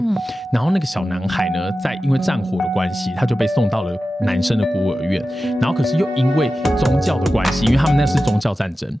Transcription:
0.16 F#5
0.97 F#3
1.39 F#5
2.19 F#3
2.60 F#5
3.41 D5, swell
4.22 B3
4.63 D5
5.44 B3
5.84 D5
6.64 F#1 F#3 A3 C#4 G#4 C#5 F#5, kick, closed hi-hat
6.85 F#2, kick, closed hi-hat
7.06 closed hi-hat
7.26 F#1, kick, closed hi-hat
7.46 F#3, clap, closed hi-hat
7.67 A1, kick, closed hi-hat
7.86 F#5, closed hi-hat
8.07 F#2, closed hi-hat
8.17 A1, cross-stick, closed hi-hat
8.28 closed hi-hat

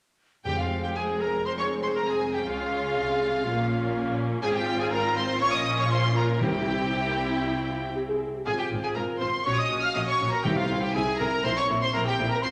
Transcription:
0.45 F1 F2 G#3 C4 G4 G#4 G5
0.58 F4 F5
0.83 G4 G5
0.95 G#3 C4 G#4 G#5
1.20 A#4 A#5
1.45 G#3 C4 G#4 C5 C6
1.58 C#5 C#6
1.83 C5 C6
1.95 A#4 A#5
2.09 G#4 G#5
2.33 G4 G5
2.45 C#2 C#3 G#3 C#4 F4 G#4 F5
2.95 C2 C3
3.44 A#1 A#2 A#3 C#4 F4
4.41 G#1 G#2 C4 F4 G#4 G#5
4.53 G4 G5
4.78 G#4 G#5
4.91 A#4 A#5
5.14 C5 C6
5.40 A#1 A#2 C#4 F4 C#5 C#6
5.53 D#5 D#6
5.78 C#5 C#6
5.90 C5 C6
6.15 A#4 A#5
6.40 C2 C3 C4 E4 G4 G5
6.92 C4
7.06 A#3
7.31 C4
7.44 E4
7.68 F4
7.94 G4
8.08 G#4
8.33 G4
8.45 G#1 G#2 C4 F4 G#4 G#5
8.58 G4 G5
8.71 G#1 G#2 C4 F4
8.81 G#4 G#5
8.94 G#1 G#2 C4 F4 A#4 A#5
9.19 G#1 G#2 C4 F4 C5 C6
9.44 A#1 A#2 C#4 F#4 C#5 C#6
9.56 D#5 D#6
9.70 A#1 A#2 C#4 F#4
9.82 F5 F6
9.94 A#1 A#2 C#4 F#4 D#5 D#6
10.07 C#5 C#6
10.20 A#1 A#2 C#4 F#4
10.31 A#4 A#5
10.43 C2 C3 C4 E4 G4 G5
10.55 F4 F5
10.69 C2 C3 C4 E4
10.81 G4 G5
10.93 C2 C3 C4 E4 G#4 G#5
11.18 C2 C3 C4 E4 A#4 A#5
11.43 A#1 A#2 C4 E4 C5 C6
11.56 C#5 C#6
11.69 A#1 A#2 C4 E4
11.82 C5 C6
11.93 A#1 A#2 C4 E4 A#4 A#5
12.05 G4 G5
12.18 A#1 A#2 C4 E4
12.29 A#4 A#5
12.41 G#1 G#2 C4 F4 C5 C6

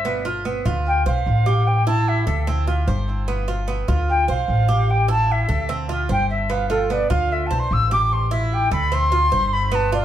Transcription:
Already playing: G1 E5
0.05 B3
0.25 F4
0.45 B3
0.65 D2 F4
0.87 G5
1.06 B1 C5 F5
1.26 A1
1.46 G4
1.67 G5
1.87 E4 A5
2.08 E5
2.26 D2 A4
2.47 C4
2.67 F4
2.87 G1 C5
3.28 B3
3.48 F4
3.68 B3
3.88 D2 F4
4.10 G5
4.28 B1 C5 F5
4.48 A1
4.69 G4
4.90 G5
5.08 E4 A5
5.32 E5
5.49 D2 A4
5.69 C4
5.89 F4
6.09 G1 C5 G5
6.30 E5
6.50 B3 F5
6.70 F4 A4
6.90 B3 D5
7.10 D2 F4 F5
7.32 E5
7.46 A5
7.51 B1 C5
7.59 C6
7.71 A1 E6
7.91 G4 D6
8.13 C6
8.31 E4 E5
8.54 G5
8.71 D2 A4 B5
8.92 C4 C6
9.12 F4
9.32 G1 C5
9.53 B5
9.72 B3 A5
9.92 F4 D5

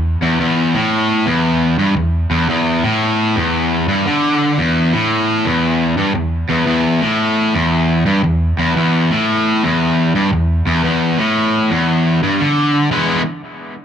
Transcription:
Already playing: E2
0.22 E2
0.40 E2
0.74 A2
1.26 E2
1.79 G2
1.97 E2
2.31 E2
2.49 E2
2.84 A2
3.36 E2
3.88 G2
4.06 D3
4.58 E2
4.93 A2
5.45 E2
5.97 G2
6.15 E2
6.50 E2
6.67 E2
7.02 A2
7.54 E2
8.06 G2
8.24 E2
8.59 E2
8.76 E2
9.11 A2
9.63 E2
10.15 G2
10.33 E2
10.67 E2
10.84 E2
11.18 A2
11.70 E2
12.23 G2
12.40 D3
12.91 E3 G#3 B3 E4

